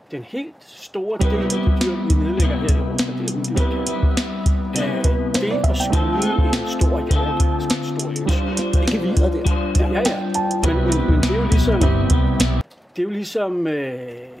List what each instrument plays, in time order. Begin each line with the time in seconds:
1.19 clean electric guitar C3 G3 B3 E4, upright piano G3 C4 E4, kick, closed hi-hat
1.24 upright piano B4
1.50 clean electric guitar G3 B3 E4, closed hi-hat
1.67 kick
1.81 snare, closed hi-hat
2.10 kick, closed hi-hat
2.38 clean electric guitar C3 G3, kick, closed hi-hat
2.42 clean electric guitar B3 E4
2.68 kick, closed hi-hat
2.99 snare, closed hi-hat
3.28 closed hi-hat
3.44 closed hi-hat
3.55 clean electric guitar C3 G3 B3 E4, upright piano G3 C4 E4, kick, closed hi-hat
3.60 upright piano B4
3.86 clean electric guitar G3 B3 E4, closed hi-hat
4.03 kick
4.17 snare, closed hi-hat
4.46 kick, closed hi-hat
4.74 clean electric guitar C3 G3, closed hi-hat
4.78 clean electric guitar B3 E4
5.04 upright piano B4, kick, closed hi-hat
5.34 upright piano C5, snare, closed hi-hat
5.51 upright piano D5
5.63 upright piano E5, kick, closed hi-hat
5.80 upright piano G5, closed hi-hat
5.90 clean electric guitar D3 C4, upright piano A3 D4 F4, kick, closed hi-hat
5.94 clean electric guitar F4 A4, upright piano C5
6.22 clean electric guitar C4 F4 A4, closed hi-hat
6.38 kick
6.53 snare, closed hi-hat
6.81 kick, closed hi-hat
7.09 clean electric guitar D3 C4, kick, closed hi-hat
7.14 clean electric guitar F4 A4
7.40 kick, closed hi-hat
7.70 snare, closed hi-hat
8.00 closed hi-hat
8.16 closed hi-hat
8.25 upright piano G3 D4 F4, clean electric guitar G3 D4 F4, kick, closed hi-hat
8.30 clean electric guitar C5, upright piano C5
8.57 clean electric guitar D4 F4 C5, snare, closed hi-hat
8.73 kick, closed hi-hat
8.88 snare, closed hi-hat
9.16 kick, closed hi-hat
9.45 clean electric guitar G3 D4, kick, closed hi-hat
9.49 clean electric guitar F4 C5
9.75 kick, closed hi-hat
10.05 upright piano G5, snare, closed hi-hat
10.34 upright piano A5, closed hi-hat
10.51 closed hi-hat
10.63 picked electric bass C2, clean electric guitar C3 G3 B3 E4, upright piano G3 C4 E4 B4, kick, closed hi-hat
10.92 clean electric guitar G3 B3 E4, closed hi-hat
11.08 picked electric bass B1, kick
11.22 picked electric bass C2, clean electric guitar C3 G3 B3 E4, snare, closed hi-hat
11.51 picked electric bass B1, clean electric guitar G3 B3 E4, kick, closed hi-hat
11.81 picked electric bass G1, clean electric guitar C3 G3 B3 E4, upright piano G3 C4 E4 G4, kick, closed hi-hat
12.10 picked electric bass C2, clean electric guitar G3 B3 E4, kick, closed hi-hat
12.39 picked electric bass B1, clean electric guitar C3 G3 B3 E4, snare, closed hi-hat